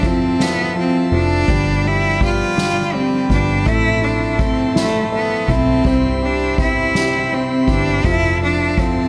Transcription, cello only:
0, 0, Header, 1, 2, 480
1, 0, Start_track
1, 0, Tempo, 728421
1, 981, Time_signature, 6, 3, 24, 8
1, 5987, End_track
2, 0, Start_track
2, 0, Title_t, "Cello"
2, 0, Program_c, 0, 42
2, 42, Note_on_c, 0, 60, 91
2, 279, Note_on_c, 0, 59, 108
2, 288, Note_off_c, 0, 60, 0
2, 510, Note_off_c, 0, 59, 0
2, 516, Note_on_c, 0, 60, 85
2, 732, Note_off_c, 0, 60, 0
2, 756, Note_on_c, 0, 62, 97
2, 1235, Note_on_c, 0, 64, 100
2, 1245, Note_off_c, 0, 62, 0
2, 1468, Note_off_c, 0, 64, 0
2, 1478, Note_on_c, 0, 65, 108
2, 1940, Note_on_c, 0, 60, 88
2, 1950, Note_off_c, 0, 65, 0
2, 2180, Note_off_c, 0, 60, 0
2, 2187, Note_on_c, 0, 62, 89
2, 2430, Note_on_c, 0, 64, 111
2, 2440, Note_off_c, 0, 62, 0
2, 2662, Note_on_c, 0, 62, 90
2, 2672, Note_off_c, 0, 64, 0
2, 2906, Note_on_c, 0, 60, 94
2, 2916, Note_off_c, 0, 62, 0
2, 3144, Note_off_c, 0, 60, 0
2, 3153, Note_on_c, 0, 57, 99
2, 3371, Note_off_c, 0, 57, 0
2, 3397, Note_on_c, 0, 59, 91
2, 3626, Note_on_c, 0, 60, 91
2, 3636, Note_off_c, 0, 59, 0
2, 4120, Note_on_c, 0, 62, 84
2, 4130, Note_off_c, 0, 60, 0
2, 4348, Note_off_c, 0, 62, 0
2, 4352, Note_on_c, 0, 64, 97
2, 4841, Note_on_c, 0, 60, 87
2, 4851, Note_off_c, 0, 64, 0
2, 5071, Note_off_c, 0, 60, 0
2, 5080, Note_on_c, 0, 62, 92
2, 5310, Note_on_c, 0, 64, 108
2, 5320, Note_off_c, 0, 62, 0
2, 5546, Note_off_c, 0, 64, 0
2, 5558, Note_on_c, 0, 62, 89
2, 5799, Note_on_c, 0, 60, 85
2, 5809, Note_off_c, 0, 62, 0
2, 5987, Note_off_c, 0, 60, 0
2, 5987, End_track
0, 0, End_of_file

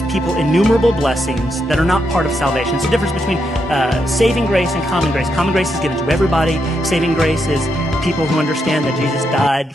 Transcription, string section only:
0, 0, Header, 1, 2, 480
1, 0, Start_track
1, 0, Tempo, 727273
1, 1149, Time_signature, 6, 3, 24, 8
1, 6253, End_track
2, 0, Start_track
2, 0, Title_t, "String section"
2, 0, Program_c, 0, 48
2, 0, Note_on_c, 0, 53, 67
2, 0, Note_on_c, 0, 72, 56
2, 0, Note_on_c, 0, 76, 60
2, 0, Note_on_c, 0, 81, 70
2, 1137, Note_off_c, 0, 53, 0
2, 1137, Note_off_c, 0, 76, 0
2, 1138, Note_off_c, 0, 81, 0
2, 1139, Note_off_c, 0, 72, 0
2, 1140, Note_on_c, 0, 77, 62
2, 1142, Note_on_c, 0, 67, 65
2, 1144, Note_on_c, 0, 74, 57
2, 1145, Note_on_c, 0, 83, 68
2, 2571, Note_off_c, 0, 77, 0
2, 2573, Note_off_c, 0, 83, 0
2, 2585, Note_on_c, 0, 77, 59
2, 2587, Note_on_c, 0, 82, 72
2, 4000, Note_off_c, 0, 67, 0
2, 4014, Note_off_c, 0, 77, 0
2, 4014, Note_off_c, 0, 82, 0
2, 4025, Note_on_c, 0, 67, 69
2, 4027, Note_on_c, 0, 84, 76
2, 4028, Note_on_c, 0, 76, 64
2, 5443, Note_off_c, 0, 74, 0
2, 5455, Note_off_c, 0, 67, 0
2, 5471, Note_on_c, 0, 60, 69
2, 5473, Note_on_c, 0, 69, 69
2, 5473, Note_on_c, 0, 81, 67
2, 6253, Note_off_c, 0, 60, 0
2, 6253, Note_off_c, 0, 69, 0
2, 6253, Note_off_c, 0, 76, 0
2, 6253, Note_off_c, 0, 81, 0
2, 6253, Note_off_c, 0, 84, 0
2, 6253, End_track
0, 0, End_of_file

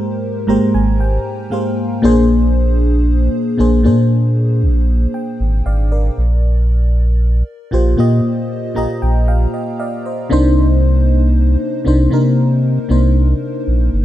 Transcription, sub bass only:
0, 0, Header, 1, 2, 480
1, 0, Start_track
1, 0, Key_signature, -3, "minor"
1, 0, Tempo, 1034483
1, 944, Time_signature, 4, 2, 24, 8
1, 6518, End_track
2, 0, Start_track
2, 0, Title_t, "Sub bass"
2, 0, Program_c, 0, 38
2, 223, Note_on_c, 0, 32, 51
2, 272, Note_off_c, 0, 32, 0
2, 345, Note_on_c, 0, 32, 81
2, 550, Note_off_c, 0, 32, 0
2, 946, Note_on_c, 0, 34, 102
2, 1527, Note_off_c, 0, 34, 0
2, 1668, Note_on_c, 0, 34, 87
2, 1788, Note_on_c, 0, 46, 96
2, 1795, Note_off_c, 0, 34, 0
2, 2147, Note_on_c, 0, 34, 93
2, 2154, Note_off_c, 0, 46, 0
2, 2352, Note_off_c, 0, 34, 0
2, 2507, Note_on_c, 0, 32, 92
2, 2609, Note_off_c, 0, 32, 0
2, 2627, Note_on_c, 0, 32, 89
2, 2831, Note_off_c, 0, 32, 0
2, 2868, Note_on_c, 0, 34, 93
2, 3447, Note_off_c, 0, 34, 0
2, 3587, Note_on_c, 0, 34, 87
2, 3689, Note_off_c, 0, 34, 0
2, 3707, Note_on_c, 0, 46, 96
2, 3809, Note_off_c, 0, 46, 0
2, 4069, Note_on_c, 0, 34, 48
2, 4116, Note_off_c, 0, 34, 0
2, 4189, Note_on_c, 0, 34, 85
2, 4393, Note_off_c, 0, 34, 0
2, 4788, Note_on_c, 0, 36, 103
2, 5367, Note_off_c, 0, 36, 0
2, 5506, Note_on_c, 0, 36, 86
2, 5608, Note_off_c, 0, 36, 0
2, 5626, Note_on_c, 0, 48, 88
2, 5934, Note_off_c, 0, 48, 0
2, 5986, Note_on_c, 0, 36, 89
2, 6191, Note_off_c, 0, 36, 0
2, 6346, Note_on_c, 0, 34, 87
2, 6448, Note_off_c, 0, 34, 0
2, 6466, Note_on_c, 0, 31, 90
2, 6518, Note_off_c, 0, 31, 0
2, 6518, End_track
0, 0, End_of_file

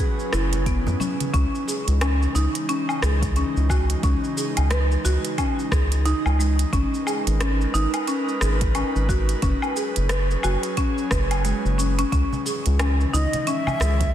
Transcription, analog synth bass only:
0, 0, Header, 1, 2, 480
1, 0, Start_track
1, 0, Tempo, 674157
1, 953, Time_signature, 4, 2, 24, 8
1, 10071, End_track
2, 0, Start_track
2, 0, Title_t, "Analog synth bass"
2, 0, Program_c, 0, 38
2, 236, Note_on_c, 0, 30, 92
2, 616, Note_on_c, 0, 42, 104
2, 627, Note_off_c, 0, 30, 0
2, 676, Note_off_c, 0, 42, 0
2, 952, Note_on_c, 0, 37, 98
2, 1041, Note_off_c, 0, 37, 0
2, 1336, Note_on_c, 0, 37, 96
2, 1614, Note_off_c, 0, 37, 0
2, 1673, Note_on_c, 0, 37, 91
2, 1762, Note_off_c, 0, 37, 0
2, 2156, Note_on_c, 0, 37, 90
2, 2451, Note_off_c, 0, 37, 0
2, 2540, Note_on_c, 0, 37, 103
2, 2816, Note_off_c, 0, 37, 0
2, 2873, Note_on_c, 0, 37, 97
2, 2962, Note_off_c, 0, 37, 0
2, 3258, Note_on_c, 0, 37, 87
2, 3535, Note_off_c, 0, 37, 0
2, 3596, Note_on_c, 0, 37, 88
2, 3683, Note_off_c, 0, 37, 0
2, 4072, Note_on_c, 0, 37, 93
2, 4369, Note_off_c, 0, 37, 0
2, 4456, Note_on_c, 0, 37, 93
2, 4734, Note_off_c, 0, 37, 0
2, 4790, Note_on_c, 0, 32, 102
2, 4880, Note_off_c, 0, 32, 0
2, 5174, Note_on_c, 0, 32, 87
2, 5453, Note_off_c, 0, 32, 0
2, 5510, Note_on_c, 0, 32, 90
2, 5600, Note_off_c, 0, 32, 0
2, 5991, Note_on_c, 0, 32, 88
2, 6289, Note_off_c, 0, 32, 0
2, 6376, Note_on_c, 0, 32, 95
2, 6654, Note_off_c, 0, 32, 0
2, 6712, Note_on_c, 0, 30, 100
2, 6801, Note_off_c, 0, 30, 0
2, 7098, Note_on_c, 0, 30, 96
2, 7375, Note_off_c, 0, 30, 0
2, 7433, Note_on_c, 0, 30, 94
2, 7522, Note_off_c, 0, 30, 0
2, 7911, Note_on_c, 0, 30, 93
2, 8209, Note_off_c, 0, 30, 0
2, 8296, Note_on_c, 0, 30, 103
2, 8574, Note_off_c, 0, 30, 0
2, 8631, Note_on_c, 0, 37, 96
2, 8721, Note_off_c, 0, 37, 0
2, 9017, Note_on_c, 0, 37, 87
2, 9295, Note_off_c, 0, 37, 0
2, 9353, Note_on_c, 0, 37, 95
2, 9442, Note_off_c, 0, 37, 0
2, 9833, Note_on_c, 0, 37, 89
2, 10071, Note_off_c, 0, 37, 0
2, 10071, End_track
0, 0, End_of_file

